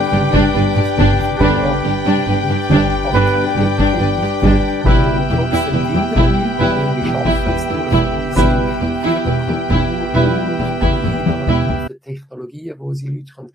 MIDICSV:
0, 0, Header, 1, 11, 480
1, 0, Start_track
1, 0, Tempo, 864553
1, 781, Time_signature, 4, 2, 24, 8
1, 3664, Tempo, 887574
1, 6521, End_track
2, 0, Start_track
2, 0, Title_t, "Violin section"
2, 0, Program_c, 0, 48
2, 0, Note_on_c, 0, 79, 69
2, 760, Note_off_c, 0, 79, 0
2, 779, Note_on_c, 0, 79, 61
2, 2674, Note_off_c, 0, 79, 0
2, 2695, Note_on_c, 0, 79, 49
2, 4595, Note_off_c, 0, 79, 0
2, 4618, Note_on_c, 0, 79, 40
2, 6409, Note_off_c, 0, 79, 0
2, 6521, End_track
3, 0, Start_track
3, 0, Title_t, "Trumpet"
3, 0, Program_c, 1, 56
3, 779, Note_on_c, 1, 71, 57
3, 958, Note_off_c, 1, 71, 0
3, 1738, Note_on_c, 1, 71, 63
3, 1917, Note_off_c, 1, 71, 0
3, 2695, Note_on_c, 1, 71, 48
3, 2876, Note_off_c, 1, 71, 0
3, 3658, Note_on_c, 1, 71, 45
3, 3837, Note_off_c, 1, 71, 0
3, 4614, Note_on_c, 1, 71, 43
3, 4798, Note_off_c, 1, 71, 0
3, 5584, Note_on_c, 1, 71, 38
3, 5763, Note_off_c, 1, 71, 0
3, 6521, End_track
4, 0, Start_track
4, 0, Title_t, "Pipe organ"
4, 0, Program_c, 2, 19
4, 0, Note_on_c, 2, 62, 70
4, 0, Note_on_c, 2, 67, 76
4, 0, Note_on_c, 2, 71, 74
4, 0, Note_on_c, 2, 74, 79
4, 757, Note_off_c, 2, 74, 0
4, 758, Note_off_c, 2, 62, 0
4, 758, Note_off_c, 2, 71, 0
4, 763, Note_off_c, 2, 67, 0
4, 769, Note_on_c, 2, 71, 62
4, 773, Note_on_c, 2, 62, 69
4, 773, Note_on_c, 2, 74, 70
4, 774, Note_on_c, 2, 67, 62
4, 2670, Note_off_c, 2, 71, 0
4, 2671, Note_off_c, 2, 62, 0
4, 2671, Note_off_c, 2, 74, 0
4, 2672, Note_off_c, 2, 67, 0
4, 2696, Note_on_c, 2, 71, 54
4, 2699, Note_on_c, 2, 59, 55
4, 2700, Note_on_c, 2, 67, 57
4, 2701, Note_on_c, 2, 76, 54
4, 4595, Note_off_c, 2, 71, 0
4, 4597, Note_off_c, 2, 67, 0
4, 4605, Note_off_c, 2, 59, 0
4, 4608, Note_off_c, 2, 76, 0
4, 4613, Note_on_c, 2, 71, 42
4, 4616, Note_on_c, 2, 59, 46
4, 4619, Note_on_c, 2, 76, 42
4, 4620, Note_on_c, 2, 67, 46
4, 6516, Note_off_c, 2, 71, 0
4, 6517, Note_off_c, 2, 59, 0
4, 6519, Note_off_c, 2, 67, 0
4, 6519, Note_off_c, 2, 76, 0
4, 6521, End_track
5, 0, Start_track
5, 0, Title_t, "Violin section"
5, 0, Program_c, 3, 48
5, 66, Note_on_c, 3, 67, 50
5, 110, Note_off_c, 3, 67, 0
5, 179, Note_on_c, 3, 62, 65
5, 292, Note_off_c, 3, 62, 0
5, 299, Note_on_c, 3, 71, 54
5, 344, Note_off_c, 3, 71, 0
5, 424, Note_on_c, 3, 67, 57
5, 469, Note_off_c, 3, 67, 0
5, 545, Note_on_c, 3, 62, 68
5, 655, Note_off_c, 3, 62, 0
5, 785, Note_on_c, 3, 62, 67
5, 894, Note_off_c, 3, 62, 0
5, 1024, Note_on_c, 3, 67, 45
5, 1068, Note_off_c, 3, 67, 0
5, 1144, Note_on_c, 3, 62, 61
5, 1253, Note_off_c, 3, 62, 0
5, 1258, Note_on_c, 3, 71, 42
5, 1302, Note_off_c, 3, 71, 0
5, 1386, Note_on_c, 3, 67, 47
5, 1430, Note_off_c, 3, 67, 0
5, 1502, Note_on_c, 3, 62, 61
5, 1612, Note_off_c, 3, 62, 0
5, 1744, Note_on_c, 3, 62, 56
5, 1853, Note_off_c, 3, 62, 0
5, 1980, Note_on_c, 3, 67, 43
5, 2024, Note_off_c, 3, 67, 0
5, 2098, Note_on_c, 3, 62, 54
5, 2209, Note_off_c, 3, 62, 0
5, 2223, Note_on_c, 3, 71, 55
5, 2268, Note_off_c, 3, 71, 0
5, 2348, Note_on_c, 3, 67, 47
5, 2392, Note_off_c, 3, 67, 0
5, 2467, Note_on_c, 3, 62, 50
5, 2574, Note_off_c, 3, 62, 0
5, 2712, Note_on_c, 3, 64, 59
5, 2817, Note_off_c, 3, 64, 0
5, 2948, Note_on_c, 3, 67, 40
5, 2992, Note_off_c, 3, 67, 0
5, 3069, Note_on_c, 3, 64, 57
5, 3176, Note_off_c, 3, 64, 0
5, 3191, Note_on_c, 3, 71, 35
5, 3235, Note_off_c, 3, 71, 0
5, 3309, Note_on_c, 3, 67, 38
5, 3353, Note_off_c, 3, 67, 0
5, 3422, Note_on_c, 3, 64, 59
5, 3534, Note_off_c, 3, 64, 0
5, 3667, Note_on_c, 3, 64, 53
5, 3774, Note_off_c, 3, 64, 0
5, 3901, Note_on_c, 3, 67, 37
5, 3944, Note_off_c, 3, 67, 0
5, 4018, Note_on_c, 3, 64, 48
5, 4128, Note_off_c, 3, 64, 0
5, 4133, Note_on_c, 3, 71, 44
5, 4176, Note_off_c, 3, 71, 0
5, 4255, Note_on_c, 3, 67, 34
5, 4298, Note_off_c, 3, 67, 0
5, 4373, Note_on_c, 3, 64, 51
5, 4487, Note_off_c, 3, 64, 0
5, 4614, Note_on_c, 3, 64, 46
5, 4728, Note_off_c, 3, 64, 0
5, 4857, Note_on_c, 3, 67, 37
5, 4900, Note_off_c, 3, 67, 0
5, 4979, Note_on_c, 3, 64, 52
5, 5092, Note_off_c, 3, 64, 0
5, 5104, Note_on_c, 3, 71, 32
5, 5148, Note_off_c, 3, 71, 0
5, 5221, Note_on_c, 3, 67, 31
5, 5264, Note_off_c, 3, 67, 0
5, 5343, Note_on_c, 3, 64, 48
5, 5454, Note_off_c, 3, 64, 0
5, 5584, Note_on_c, 3, 64, 49
5, 5695, Note_off_c, 3, 64, 0
5, 5822, Note_on_c, 3, 67, 33
5, 5866, Note_off_c, 3, 67, 0
5, 5945, Note_on_c, 3, 64, 44
5, 6055, Note_off_c, 3, 64, 0
5, 6071, Note_on_c, 3, 71, 32
5, 6114, Note_off_c, 3, 71, 0
5, 6189, Note_on_c, 3, 67, 32
5, 6232, Note_off_c, 3, 67, 0
5, 6308, Note_on_c, 3, 64, 44
5, 6416, Note_off_c, 3, 64, 0
5, 6521, End_track
6, 0, Start_track
6, 0, Title_t, "Viola section"
6, 0, Program_c, 4, 48
6, 67, Note_on_c, 4, 62, 54
6, 111, Note_off_c, 4, 62, 0
6, 188, Note_on_c, 4, 62, 68
6, 296, Note_off_c, 4, 62, 0
6, 309, Note_on_c, 4, 62, 47
6, 353, Note_off_c, 4, 62, 0
6, 427, Note_on_c, 4, 62, 50
6, 471, Note_off_c, 4, 62, 0
6, 548, Note_on_c, 4, 62, 64
6, 656, Note_off_c, 4, 62, 0
6, 787, Note_on_c, 4, 62, 68
6, 895, Note_off_c, 4, 62, 0
6, 1025, Note_on_c, 4, 62, 45
6, 1069, Note_off_c, 4, 62, 0
6, 1145, Note_on_c, 4, 62, 51
6, 1254, Note_off_c, 4, 62, 0
6, 1267, Note_on_c, 4, 62, 42
6, 1312, Note_off_c, 4, 62, 0
6, 1389, Note_on_c, 4, 62, 47
6, 1433, Note_off_c, 4, 62, 0
6, 1508, Note_on_c, 4, 62, 64
6, 1615, Note_off_c, 4, 62, 0
6, 1747, Note_on_c, 4, 62, 70
6, 1855, Note_off_c, 4, 62, 0
6, 1985, Note_on_c, 4, 62, 42
6, 2029, Note_off_c, 4, 62, 0
6, 2103, Note_on_c, 4, 62, 53
6, 2212, Note_off_c, 4, 62, 0
6, 2223, Note_on_c, 4, 62, 41
6, 2267, Note_off_c, 4, 62, 0
6, 2343, Note_on_c, 4, 62, 44
6, 2388, Note_off_c, 4, 62, 0
6, 2460, Note_on_c, 4, 62, 51
6, 2570, Note_off_c, 4, 62, 0
6, 2702, Note_on_c, 4, 64, 49
6, 2811, Note_off_c, 4, 64, 0
6, 2940, Note_on_c, 4, 64, 41
6, 2985, Note_off_c, 4, 64, 0
6, 3058, Note_on_c, 4, 64, 49
6, 3170, Note_off_c, 4, 64, 0
6, 3183, Note_on_c, 4, 64, 37
6, 3227, Note_off_c, 4, 64, 0
6, 3300, Note_on_c, 4, 64, 41
6, 3345, Note_off_c, 4, 64, 0
6, 3417, Note_on_c, 4, 64, 53
6, 3531, Note_off_c, 4, 64, 0
6, 3661, Note_on_c, 4, 64, 53
6, 3771, Note_off_c, 4, 64, 0
6, 3902, Note_on_c, 4, 64, 34
6, 3946, Note_off_c, 4, 64, 0
6, 4019, Note_on_c, 4, 64, 50
6, 4129, Note_off_c, 4, 64, 0
6, 4140, Note_on_c, 4, 64, 35
6, 4183, Note_off_c, 4, 64, 0
6, 4257, Note_on_c, 4, 64, 34
6, 4300, Note_off_c, 4, 64, 0
6, 4376, Note_on_c, 4, 64, 43
6, 4488, Note_off_c, 4, 64, 0
6, 4616, Note_on_c, 4, 64, 48
6, 4729, Note_off_c, 4, 64, 0
6, 4859, Note_on_c, 4, 64, 32
6, 4902, Note_off_c, 4, 64, 0
6, 4982, Note_on_c, 4, 64, 40
6, 5094, Note_off_c, 4, 64, 0
6, 5104, Note_on_c, 4, 64, 33
6, 5148, Note_off_c, 4, 64, 0
6, 5224, Note_on_c, 4, 64, 32
6, 5267, Note_off_c, 4, 64, 0
6, 5342, Note_on_c, 4, 64, 42
6, 5453, Note_off_c, 4, 64, 0
6, 5584, Note_on_c, 4, 64, 44
6, 5695, Note_off_c, 4, 64, 0
6, 5823, Note_on_c, 4, 64, 34
6, 5866, Note_off_c, 4, 64, 0
6, 5942, Note_on_c, 4, 64, 38
6, 6054, Note_off_c, 4, 64, 0
6, 6066, Note_on_c, 4, 64, 32
6, 6109, Note_off_c, 4, 64, 0
6, 6185, Note_on_c, 4, 64, 31
6, 6228, Note_off_c, 4, 64, 0
6, 6301, Note_on_c, 4, 64, 42
6, 6412, Note_off_c, 4, 64, 0
6, 6521, End_track
7, 0, Start_track
7, 0, Title_t, "French horn section"
7, 0, Program_c, 5, 60
7, 781, Note_on_c, 5, 62, 57
7, 782, Note_on_c, 5, 59, 50
7, 959, Note_off_c, 5, 62, 0
7, 960, Note_off_c, 5, 59, 0
7, 1744, Note_on_c, 5, 59, 53
7, 1745, Note_on_c, 5, 62, 56
7, 1920, Note_off_c, 5, 59, 0
7, 1920, Note_off_c, 5, 62, 0
7, 2703, Note_on_c, 5, 64, 50
7, 2705, Note_on_c, 5, 59, 50
7, 2880, Note_off_c, 5, 64, 0
7, 2881, Note_off_c, 5, 59, 0
7, 3670, Note_on_c, 5, 59, 42
7, 3670, Note_on_c, 5, 64, 44
7, 3843, Note_off_c, 5, 59, 0
7, 3843, Note_off_c, 5, 64, 0
7, 4618, Note_on_c, 5, 59, 39
7, 4620, Note_on_c, 5, 64, 40
7, 4800, Note_off_c, 5, 59, 0
7, 4801, Note_off_c, 5, 64, 0
7, 5584, Note_on_c, 5, 64, 39
7, 5587, Note_on_c, 5, 59, 40
7, 5763, Note_off_c, 5, 64, 0
7, 5765, Note_off_c, 5, 59, 0
7, 6521, End_track
8, 0, Start_track
8, 0, Title_t, "Trombone section"
8, 0, Program_c, 6, 61
8, 786, Note_on_c, 6, 55, 62
8, 787, Note_on_c, 6, 50, 67
8, 962, Note_off_c, 6, 50, 0
8, 962, Note_off_c, 6, 55, 0
8, 1739, Note_on_c, 6, 50, 57
8, 1741, Note_on_c, 6, 55, 55
8, 1917, Note_off_c, 6, 50, 0
8, 1918, Note_off_c, 6, 55, 0
8, 2708, Note_on_c, 6, 55, 58
8, 2709, Note_on_c, 6, 47, 49
8, 2882, Note_off_c, 6, 55, 0
8, 2883, Note_off_c, 6, 47, 0
8, 3670, Note_on_c, 6, 55, 42
8, 3671, Note_on_c, 6, 47, 42
8, 3843, Note_off_c, 6, 55, 0
8, 3844, Note_off_c, 6, 47, 0
8, 4619, Note_on_c, 6, 55, 37
8, 4622, Note_on_c, 6, 47, 42
8, 4800, Note_off_c, 6, 55, 0
8, 4802, Note_off_c, 6, 47, 0
8, 5582, Note_on_c, 6, 47, 40
8, 5588, Note_on_c, 6, 55, 40
8, 5762, Note_off_c, 6, 47, 0
8, 5765, Note_off_c, 6, 55, 0
8, 6521, End_track
9, 0, Start_track
9, 0, Title_t, "Cello section"
9, 0, Program_c, 7, 48
9, 66, Note_on_c, 7, 43, 56
9, 111, Note_off_c, 7, 43, 0
9, 187, Note_on_c, 7, 43, 63
9, 232, Note_off_c, 7, 43, 0
9, 306, Note_on_c, 7, 43, 51
9, 350, Note_off_c, 7, 43, 0
9, 426, Note_on_c, 7, 43, 49
9, 470, Note_off_c, 7, 43, 0
9, 550, Note_on_c, 7, 43, 66
9, 594, Note_off_c, 7, 43, 0
9, 786, Note_on_c, 7, 43, 72
9, 830, Note_off_c, 7, 43, 0
9, 1028, Note_on_c, 7, 43, 47
9, 1073, Note_off_c, 7, 43, 0
9, 1146, Note_on_c, 7, 43, 64
9, 1190, Note_off_c, 7, 43, 0
9, 1266, Note_on_c, 7, 43, 45
9, 1311, Note_off_c, 7, 43, 0
9, 1388, Note_on_c, 7, 43, 47
9, 1432, Note_off_c, 7, 43, 0
9, 1505, Note_on_c, 7, 43, 61
9, 1550, Note_off_c, 7, 43, 0
9, 1747, Note_on_c, 7, 43, 68
9, 1791, Note_off_c, 7, 43, 0
9, 1985, Note_on_c, 7, 43, 48
9, 2029, Note_off_c, 7, 43, 0
9, 2105, Note_on_c, 7, 43, 57
9, 2149, Note_off_c, 7, 43, 0
9, 2222, Note_on_c, 7, 43, 43
9, 2266, Note_off_c, 7, 43, 0
9, 2347, Note_on_c, 7, 43, 39
9, 2392, Note_off_c, 7, 43, 0
9, 2463, Note_on_c, 7, 43, 59
9, 2507, Note_off_c, 7, 43, 0
9, 2703, Note_on_c, 7, 40, 61
9, 2748, Note_off_c, 7, 40, 0
9, 2944, Note_on_c, 7, 40, 41
9, 2989, Note_off_c, 7, 40, 0
9, 3062, Note_on_c, 7, 40, 56
9, 3106, Note_off_c, 7, 40, 0
9, 3182, Note_on_c, 7, 40, 41
9, 3226, Note_off_c, 7, 40, 0
9, 3304, Note_on_c, 7, 40, 38
9, 3349, Note_off_c, 7, 40, 0
9, 3421, Note_on_c, 7, 40, 53
9, 3466, Note_off_c, 7, 40, 0
9, 3664, Note_on_c, 7, 40, 47
9, 3707, Note_off_c, 7, 40, 0
9, 3895, Note_on_c, 7, 40, 36
9, 3938, Note_off_c, 7, 40, 0
9, 4020, Note_on_c, 7, 40, 50
9, 4063, Note_off_c, 7, 40, 0
9, 4136, Note_on_c, 7, 40, 34
9, 4179, Note_off_c, 7, 40, 0
9, 4258, Note_on_c, 7, 40, 33
9, 4302, Note_off_c, 7, 40, 0
9, 4379, Note_on_c, 7, 40, 51
9, 4422, Note_off_c, 7, 40, 0
9, 4619, Note_on_c, 7, 40, 48
9, 4663, Note_off_c, 7, 40, 0
9, 4863, Note_on_c, 7, 40, 35
9, 4906, Note_off_c, 7, 40, 0
9, 4985, Note_on_c, 7, 40, 45
9, 5028, Note_off_c, 7, 40, 0
9, 5103, Note_on_c, 7, 40, 33
9, 5146, Note_off_c, 7, 40, 0
9, 5224, Note_on_c, 7, 40, 35
9, 5267, Note_off_c, 7, 40, 0
9, 5347, Note_on_c, 7, 40, 48
9, 5390, Note_off_c, 7, 40, 0
9, 5590, Note_on_c, 7, 40, 44
9, 5633, Note_off_c, 7, 40, 0
9, 5828, Note_on_c, 7, 40, 35
9, 5872, Note_off_c, 7, 40, 0
9, 5945, Note_on_c, 7, 40, 45
9, 5989, Note_off_c, 7, 40, 0
9, 6069, Note_on_c, 7, 40, 29
9, 6112, Note_off_c, 7, 40, 0
9, 6190, Note_on_c, 7, 40, 30
9, 6233, Note_off_c, 7, 40, 0
9, 6309, Note_on_c, 7, 40, 44
9, 6352, Note_off_c, 7, 40, 0
9, 6521, End_track
10, 0, Start_track
10, 0, Title_t, "Double bass section"
10, 0, Program_c, 8, 48
10, 70, Note_on_c, 8, 31, 57
10, 115, Note_off_c, 8, 31, 0
10, 307, Note_on_c, 8, 31, 51
10, 351, Note_off_c, 8, 31, 0
10, 545, Note_on_c, 8, 31, 70
10, 590, Note_off_c, 8, 31, 0
10, 786, Note_on_c, 8, 31, 66
10, 830, Note_off_c, 8, 31, 0
10, 1021, Note_on_c, 8, 31, 47
10, 1066, Note_off_c, 8, 31, 0
10, 1263, Note_on_c, 8, 31, 45
10, 1308, Note_off_c, 8, 31, 0
10, 1504, Note_on_c, 8, 31, 64
10, 1548, Note_off_c, 8, 31, 0
10, 1742, Note_on_c, 8, 31, 71
10, 1786, Note_off_c, 8, 31, 0
10, 1980, Note_on_c, 8, 31, 47
10, 2024, Note_off_c, 8, 31, 0
10, 2222, Note_on_c, 8, 31, 43
10, 2266, Note_off_c, 8, 31, 0
10, 2459, Note_on_c, 8, 31, 57
10, 2504, Note_off_c, 8, 31, 0
10, 2700, Note_on_c, 8, 28, 61
10, 2744, Note_off_c, 8, 28, 0
10, 2940, Note_on_c, 8, 28, 41
10, 2984, Note_off_c, 8, 28, 0
10, 3181, Note_on_c, 8, 28, 37
10, 3225, Note_off_c, 8, 28, 0
10, 3421, Note_on_c, 8, 28, 50
10, 3466, Note_off_c, 8, 28, 0
10, 3660, Note_on_c, 8, 28, 55
10, 3704, Note_off_c, 8, 28, 0
10, 3897, Note_on_c, 8, 28, 41
10, 3940, Note_off_c, 8, 28, 0
10, 4136, Note_on_c, 8, 28, 35
10, 4180, Note_off_c, 8, 28, 0
10, 4373, Note_on_c, 8, 28, 49
10, 4417, Note_off_c, 8, 28, 0
10, 4619, Note_on_c, 8, 28, 47
10, 4663, Note_off_c, 8, 28, 0
10, 4863, Note_on_c, 8, 28, 30
10, 4906, Note_off_c, 8, 28, 0
10, 5104, Note_on_c, 8, 28, 35
10, 5148, Note_off_c, 8, 28, 0
10, 5343, Note_on_c, 8, 28, 44
10, 5386, Note_off_c, 8, 28, 0
10, 5582, Note_on_c, 8, 28, 46
10, 5625, Note_off_c, 8, 28, 0
10, 5823, Note_on_c, 8, 28, 31
10, 5866, Note_off_c, 8, 28, 0
10, 6070, Note_on_c, 8, 28, 31
10, 6113, Note_off_c, 8, 28, 0
10, 6305, Note_on_c, 8, 28, 46
10, 6349, Note_off_c, 8, 28, 0
10, 6521, End_track
11, 0, Start_track
11, 0, Title_t, "Taiko and cinematic ensemble drums"
11, 184, Note_on_c, 9, 41, 75
11, 239, Note_off_c, 9, 41, 0
11, 427, Note_on_c, 9, 47, 46
11, 482, Note_off_c, 9, 47, 0
11, 546, Note_on_c, 9, 41, 75
11, 602, Note_off_c, 9, 41, 0
11, 666, Note_on_c, 9, 47, 40
11, 722, Note_off_c, 9, 47, 0
11, 781, Note_on_c, 9, 41, 91
11, 836, Note_off_c, 9, 41, 0
11, 1502, Note_on_c, 9, 41, 80
11, 1557, Note_off_c, 9, 41, 0
11, 2101, Note_on_c, 9, 41, 70
11, 2157, Note_off_c, 9, 41, 0
11, 2459, Note_on_c, 9, 41, 70
11, 2515, Note_off_c, 9, 41, 0
11, 2698, Note_on_c, 9, 41, 86
11, 2753, Note_off_c, 9, 41, 0
11, 3421, Note_on_c, 9, 41, 70
11, 3477, Note_off_c, 9, 41, 0
11, 4020, Note_on_c, 9, 41, 65
11, 4074, Note_off_c, 9, 41, 0
11, 4379, Note_on_c, 9, 41, 61
11, 4433, Note_off_c, 9, 41, 0
11, 4622, Note_on_c, 9, 41, 69
11, 4677, Note_off_c, 9, 41, 0
11, 5345, Note_on_c, 9, 41, 62
11, 5399, Note_off_c, 9, 41, 0
11, 5947, Note_on_c, 9, 41, 53
11, 6001, Note_off_c, 9, 41, 0
11, 6065, Note_on_c, 9, 47, 56
11, 6119, Note_off_c, 9, 47, 0
11, 6185, Note_on_c, 9, 48, 65
11, 6239, Note_off_c, 9, 48, 0
11, 6298, Note_on_c, 9, 45, 63
11, 6353, Note_off_c, 9, 45, 0
11, 6419, Note_on_c, 9, 43, 65
11, 6473, Note_off_c, 9, 43, 0
11, 6521, End_track
0, 0, End_of_file